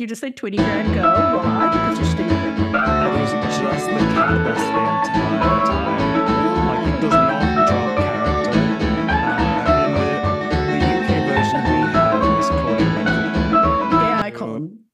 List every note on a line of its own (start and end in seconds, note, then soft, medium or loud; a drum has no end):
0.57 0.73 A1 loud
0.57 0.75 A2 medium
0.57 0.76 E3 loud
0.57 0.76 A3 loud
0.57 0.75 C#4 loud
0.57 0.73 E4 loud
0.74 0.85 A3 soft
0.74 0.86 C#4 soft
0.74 0.85 E4 medium
0.74 muted upright bass stroke medium
0.85 1.02 E2 medium
0.85 1.03 E3 medium
0.85 1.04 A3 medium
0.85 1.04 C#4 medium
0.85 1.02 E4 medium
1.03 1.15 A3 soft
1.03 1.15 C#4 soft
1.03 1.14 E4 medium
1.03 1.31 E5 medium
1.03 muted upright bass stroke medium
1.15 1.31 F#2 medium
1.15 1.33 A2 medium
1.15 1.33 E3 medium
1.15 1.33 A3 medium
1.15 1.33 C#4 medium
1.15 1.32 E4 medium
1.33 1.42 A3 soft
1.33 1.43 C#4 soft
1.33 1.43 E4 medium
1.33 1.43 C5 medium
1.33 muted upright bass stroke medium
1.42 1.59 A2 medium
1.42 1.60 E3 medium
1.42 1.61 A3 medium
1.42 1.61 C#4 medium
1.42 1.60 E4 medium
1.42 1.61 A4 medium
1.60 1.71 A3 soft
1.60 1.72 C#4 soft
1.60 1.88 E4 medium
1.60 1.72 E4 medium
1.60 muted upright bass stroke medium
1.72 1.88 A1 medium
1.72 1.90 A2 medium
1.72 1.90 E3 medium
1.72 1.90 A3 medium
1.72 1.90 C#4 loud
1.72 1.88 E4 loud
1.89 1.99 A3 soft
1.89 2.00 C#4 soft
1.89 2.00 E4 medium
1.89 muted upright bass stroke medium
1.99 2.16 E2 medium
1.99 2.18 E3 medium
1.99 2.18 A3 medium
1.99 2.18 C#4 medium
1.99 2.17 E4 medium
2.18 2.28 A3 soft
2.18 2.29 C#4 soft
2.18 2.29 E4 medium
2.18 muted upright bass stroke medium
2.28 2.45 F#2 loud
2.28 2.46 A2 medium
2.28 2.47 E3 medium
2.28 2.47 A3 medium
2.28 2.46 C#4 medium
2.28 2.44 E4 medium
2.45 2.55 A3 soft
2.45 2.56 C#4 medium
2.45 2.57 E4 medium
2.45 muted upright bass stroke medium
2.56 2.73 F#2 medium
2.56 2.74 E3 medium
2.56 2.75 A3 medium
2.56 2.74 C#4 medium
2.56 2.72 E4 medium
2.74 2.85 A3 soft
2.74 2.86 C#4 soft
2.74 2.85 E4 medium
2.74 2.86 E5 medium
2.74 2.86 G5 medium
2.74 muted upright bass stroke medium
2.85 3.01 D2 medium
2.85 3.03 D3 medium
2.85 3.04 A3 medium
2.85 3.04 D4 medium
2.85 3.02 F#4 medium
2.85 3.04 C5 medium
2.85 3.03 E5 medium
3.03 3.13 A3 soft
3.03 3.14 D4 soft
3.03 3.14 F#4 medium
3.03 3.13 D5 medium
3.03 muted upright bass stroke medium
3.13 3.30 A2 medium
3.13 3.31 D3 medium
3.13 3.32 A3 medium
3.13 3.31 D4 medium
3.13 3.30 F#4 medium
3.13 3.97 D5 loud
3.31 3.41 A3 soft
3.31 3.42 D4 medium
3.31 3.42 F#4 medium
3.31 muted upright bass stroke medium
3.41 3.58 B2 medium
3.41 3.60 D3 medium
3.41 3.60 A3 medium
3.41 3.60 D4 medium
3.41 3.59 F#4 medium
3.60 3.70 A3 soft
3.60 3.71 D4 medium
3.60 3.71 F#4 medium
3.60 muted upright bass stroke medium
3.70 3.88 D3 medium
3.70 3.87 D3 medium
3.70 3.89 A3 medium
3.70 3.89 D4 medium
3.70 3.87 F#4 medium
3.88 3.98 A3 soft
3.88 4.00 D4 medium
3.88 3.99 F#4 medium
3.88 muted upright bass stroke medium
3.98 4.16 A1 loud
3.98 4.17 A2 medium
3.98 4.17 E3 loud
3.98 4.17 A3 loud
3.98 4.17 C#4 loud
3.98 4.15 E4 medium
4.16 4.27 A3 soft
4.16 4.28 C#4 soft
4.16 4.27 E4 medium
4.16 4.27 A4 medium
4.16 4.27 F#5 loud
4.16 muted upright bass stroke medium
4.27 4.44 E2 medium
4.27 4.45 E3 medium
4.27 4.46 A3 medium
4.27 4.45 C#4 medium
4.27 4.43 E4 medium
4.27 4.44 A4 medium
4.27 4.45 F#5 medium
4.44 4.55 A3 soft
4.44 4.56 C#4 soft
4.44 4.56 E4 medium
4.44 4.55 A4 medium
4.44 4.56 F#5 medium
4.44 muted upright bass stroke medium
4.55 4.73 A2 medium
4.55 4.74 E3 medium
4.55 4.74 A3 medium
4.55 4.74 C#4 medium
4.55 4.72 E4 medium
4.55 4.73 C#5 medium
4.55 4.74 A5 medium
4.74 4.84 A3 soft
4.74 4.85 C#4 soft
4.74 4.84 E4 soft
4.74 4.84 C#5 medium
4.74 4.84 A5 medium
4.84 5.02 E3 medium
4.84 5.03 A3 medium
4.84 5.03 C#4 medium
4.84 5.01 E4 medium
4.84 5.02 C#5 medium
4.84 5.01 A5 medium
5.02 5.13 A3 soft
5.02 5.13 C#4 soft
5.02 5.13 E4 medium
5.02 5.13 A5 medium
5.14 5.25 A1 loud
5.14 5.31 A2 medium
5.14 5.31 E3 medium
5.14 5.32 A3 medium
5.14 5.31 C#4 loud
5.14 5.30 E4 loud
5.31 5.42 A3 medium
5.31 5.42 C#4 medium
5.31 5.42 E4 medium
5.31 muted upright bass stroke medium
5.41 5.53 C#2 medium
5.41 5.59 A2 medium
5.41 5.60 E3 medium
5.41 5.60 A3 medium
5.41 5.60 C#4 medium
5.41 5.57 E4 medium
5.41 5.58 E4 medium
5.41 5.58 C#5 medium
5.59 5.70 C#4 soft
5.59 5.69 E4 medium
5.59 5.70 E4 soft
5.59 5.70 C#5 medium
5.59 muted upright bass stroke medium
5.63 5.69 A3 soft
5.69 5.82 D2 medium
5.69 5.88 E3 medium
5.69 5.88 A3 medium
5.69 5.87 C#4 medium
5.69 5.86 E4 medium
5.69 5.84 G4 medium
5.69 5.85 B4 loud
5.85 5.98 C#4 soft
5.85 5.98 E4 medium
5.85 5.96 G4 medium
5.85 5.97 B4 medium
5.85 muted upright bass stroke medium
5.90 5.98 A3 soft
5.97 6.10 A1 medium
5.97 6.16 A2 medium
5.97 6.17 E3 medium
5.97 6.17 A3 medium
5.97 6.13 C#4 medium
5.97 6.16 C#4 medium
5.97 6.14 E4 medium
5.97 6.14 A4 medium
6.15 6.27 A3 soft
6.15 6.25 C#4 medium
6.15 6.27 C#4 soft
6.15 6.26 E4 medium
6.15 6.25 A4 medium
6.15 muted upright bass stroke medium
6.26 6.39 A1 loud
6.26 6.44 A2 medium
6.26 6.45 E3 medium
6.26 6.45 A3 medium
6.26 6.44 C#4 medium
6.26 6.42 E4 medium
6.26 6.81 A4 medium
6.43 6.54 A3 soft
6.43 6.55 C#4 medium
6.43 6.54 E4 medium
6.43 muted upright bass stroke medium
6.54 6.67 C#2 medium
6.54 6.72 A2 medium
6.54 6.73 E3 medium
6.54 6.73 A3 medium
6.54 6.73 C#4 medium
6.54 6.72 E4 medium
6.73 6.83 A3 soft
6.73 6.84 C#4 medium
6.73 6.83 E4 medium
6.73 muted upright bass stroke medium
6.83 6.95 D2 loud
6.83 7.01 E3 medium
6.83 7.02 A3 medium
6.83 7.01 C#4 medium
6.83 7.00 E4 medium
7.01 7.11 A3 medium
7.01 7.11 C#4 medium
7.01 7.11 E4 medium
7.01 muted upright bass stroke medium
7.11 7.24 A1 medium
7.11 7.29 A2 medium
7.11 7.29 E3 medium
7.11 7.30 A3 medium
7.11 7.30 C#4 medium
7.11 7.29 E4 medium
7.11 7.29 E5 loud
7.29 7.39 A3 soft
7.29 7.41 C#4 soft
7.29 7.40 E4 medium
7.29 7.56 G5 medium
7.29 muted upright bass stroke medium
7.40 7.52 D2 medium
7.40 7.58 D3 medium
7.40 7.58 A3 medium
7.40 7.58 D4 loud
7.40 7.56 F#4 loud
7.56 7.68 D4 soft
7.56 7.68 F#4 medium
7.56 7.67 E5 medium
7.56 muted upright bass stroke medium
7.61 7.68 A3 soft
7.67 7.80 F#2 medium
7.67 7.86 D3 medium
7.67 7.87 A3 medium
7.67 7.87 D4 medium
7.67 7.85 F#4 medium
7.67 7.86 D5 medium
7.86 7.97 D4 soft
7.86 7.97 F#4 medium
7.86 7.96 C5 loud
7.86 muted upright bass stroke medium
7.90 7.96 A3 soft
7.96 8.09 F#2 medium
7.96 8.14 D3 medium
7.96 8.15 A3 medium
7.96 8.14 D4 medium
7.96 8.12 F#4 medium
7.96 8.52 D5 loud
8.14 8.24 A3 soft
8.14 8.25 D4 medium
8.14 8.25 F#4 medium
8.14 muted upright bass stroke medium
8.24 8.37 D2 medium
8.24 8.42 D3 medium
8.24 8.43 A3 medium
8.24 8.42 D4 medium
8.24 8.40 F#4 medium
8.41 8.52 A3 soft
8.41 8.54 D4 soft
8.41 8.53 F#4 medium
8.41 muted upright bass stroke medium
8.52 8.65 A1 loud
8.52 8.70 A2 loud
8.52 8.71 E3 loud
8.52 8.71 A3 loud
8.52 8.70 C#4 loud
8.52 8.68 E4 loud
8.69 8.80 A3 medium
8.69 8.80 C#4 medium
8.69 8.81 E4 medium
8.69 muted upright bass stroke medium
8.80 8.93 C#2 medium
8.80 8.98 A2 medium
8.80 8.99 E3 medium
8.80 8.99 A3 loud
8.80 8.98 C#4 medium
8.80 8.96 E4 loud
8.97 9.08 A3 soft
8.97 9.09 C#4 medium
8.97 9.09 E4 medium
8.97 muted upright bass stroke medium
9.09 9.21 D2 medium
9.09 9.27 E3 medium
9.09 9.28 A3 medium
9.09 9.28 C#4 medium
9.09 9.26 E4 medium
9.09 9.27 A5 loud
9.27 9.38 A3 soft
9.27 9.38 C#4 soft
9.27 9.38 E4 soft
9.27 9.38 F#5 medium
9.27 muted upright bass stroke medium
9.38 9.50 C#2 medium
9.38 9.56 A2 medium
9.38 9.56 E3 medium
9.38 9.56 A3 medium
9.38 9.56 C#4 medium
9.38 9.54 E4 medium
9.38 9.56 A5 medium
9.55 9.65 A3 soft
9.55 9.67 C#4 soft
9.55 9.66 E4 medium
9.55 9.66 F#5 medium
9.55 muted upright bass stroke medium
9.66 9.78 D2 loud
9.66 9.84 D3 medium
9.66 9.84 A3 medium
9.66 9.85 D4 medium
9.66 9.83 F#4 medium
9.66 9.85 E5 medium
9.84 9.94 A3 soft
9.84 9.95 D4 soft
9.84 9.95 F#4 medium
9.84 9.93 D5 medium
9.84 muted upright bass stroke medium
9.94 10.06 F#2 medium
9.94 10.12 D3 medium
9.94 10.13 A3 medium
9.94 10.13 D4 medium
9.94 10.12 F#4 medium
9.94 10.50 D5 medium
10.12 10.23 A3 soft
10.12 10.24 D4 soft
10.12 10.23 F#4 medium
10.12 muted upright bass stroke medium
10.23 10.34 F#2 medium
10.23 10.41 D3 medium
10.23 10.42 A3 medium
10.23 10.41 D4 medium
10.23 10.40 F#4 medium
10.40 10.50 A3 soft
10.40 10.51 D4 medium
10.40 10.51 F#4 medium
10.40 muted upright bass stroke medium
10.50 10.63 D2 medium
10.50 10.69 D3 loud
10.50 10.69 A3 medium
10.50 10.69 D4 medium
10.50 10.67 F#4 loud
10.68 10.79 A3 medium
10.68 10.80 D4 medium
10.68 10.79 F#4 medium
10.68 muted upright bass stroke medium
10.80 10.91 D#2 medium
10.80 10.98 D#3 loud
10.80 10.98 A3 loud
10.80 10.98 C4 loud
10.80 10.96 F#4 loud
10.97 11.07 A3 medium
10.97 11.08 C4 medium
10.97 11.08 F#4 medium
10.97 muted upright bass stroke medium
11.07 11.19 F#2 medium
11.07 11.26 D#3 medium
11.07 11.26 A3 medium
11.07 11.26 C4 loud
11.07 11.25 F#4 medium
11.26 11.36 A3 soft
11.26 11.38 C4 medium
11.26 11.37 F#4 medium
11.26 muted upright bass stroke medium
11.36 11.48 G#2 loud
11.36 11.55 D#3 medium
11.36 11.55 A3 medium
11.36 11.55 C4 medium
11.36 11.54 F#4 medium
11.36 11.54 A5 loud
11.54 11.65 A3 soft
11.54 11.66 C4 soft
11.54 11.65 F#4 medium
11.54 11.65 F#5 medium
11.54 muted upright bass stroke medium
11.65 11.76 D#2 loud
11.65 11.83 D#3 medium
11.65 11.83 A3 medium
11.65 11.83 C4 medium
11.65 11.81 F#4 medium
11.65 11.82 A5 medium
11.82 11.93 A3 soft
11.82 11.94 C4 soft
11.82 11.93 F#4 medium
11.82 11.93 F#5 medium
11.82 muted upright bass stroke medium
11.93 12.05 A1 loud
11.93 12.11 A2 loud
11.93 12.12 E3 medium
11.93 12.12 A3 medium
11.93 12.12 C#4 medium
11.93 12.11 E4 medium
11.93 12.11 E5 medium
12.11 12.22 A3 soft
12.11 12.23 C#4 medium
12.11 12.22 E4 medium
12.11 12.21 C5 loud
12.11 muted upright bass stroke medium
12.21 12.33 C#2 loud
12.21 12.40 A2 medium
12.21 12.40 E3 medium
12.21 12.40 A3 medium
12.21 12.40 C#4 medium
12.21 12.38 E4 medium
12.21 12.76 C#5 loud
12.39 12.49 A3 soft
12.39 12.50 C#4 medium
12.39 12.50 E4 medium
12.39 muted upright bass stroke medium
12.49 12.62 D2 loud
12.49 12.67 E3 medium
12.49 12.68 A3 medium
12.49 12.68 C#4 medium
12.49 12.66 E4 medium
12.67 12.78 A3 soft
12.67 12.79 C#4 soft
12.67 12.78 E4 medium
12.67 muted upright bass stroke medium
12.78 12.90 A1 loud
12.78 12.96 A2 medium
12.78 12.97 E3 medium
12.78 12.97 A3 medium
12.78 12.97 C#4 loud
12.78 12.95 E4 loud
12.96 13.06 A3 medium
12.96 13.06 C#4 medium
12.96 13.07 E4 medium
12.96 muted upright bass stroke medium
13.06 13.19 A1 loud
13.06 13.25 A2 medium
13.06 13.25 E3 medium
13.06 13.25 A3 loud
13.06 13.24 C#4 medium
13.06 13.22 E4 loud
13.06 13.51 F#5 loud
13.23 13.34 A3 soft
13.23 13.34 C#4 medium
13.23 13.34 E4 medium
13.23 muted upright bass stroke medium
13.33 13.47 C#2 medium
13.33 13.52 A2 medium
13.33 13.52 E3 medium
13.33 13.53 A3 medium
13.33 13.52 C#4 medium
13.33 13.50 E4 medium
13.52 13.62 A3 soft
13.52 13.63 C#4 soft
13.52 13.63 E4 medium
13.52 13.63 E5 medium
13.52 muted upright bass stroke medium
13.62 13.75 D2 medium
13.62 13.81 E3 medium
13.62 13.81 A3 medium
13.62 13.80 C#4 medium
13.62 13.78 E4 medium
13.62 13.81 C#5 loud
13.80 13.90 A3 soft
13.80 13.91 C#4 soft
13.80 13.91 E4 medium
13.80 13.91 B4 medium
13.80 muted upright bass stroke medium
13.90 14.04 A1 medium
13.90 14.09 A2 medium
13.90 14.09 E3 medium
13.90 14.09 A3 medium
13.90 14.08 C#4 medium
13.90 14.22 E4 loud
13.90 14.07 E4 medium
14.08 14.18 A3 soft
14.08 14.19 C#4 soft
14.08 14.18 E4 medium
14.08 muted upright bass stroke medium
14.17 14.22 E2 medium
14.17 14.22 B2 medium
14.17 14.22 E3 medium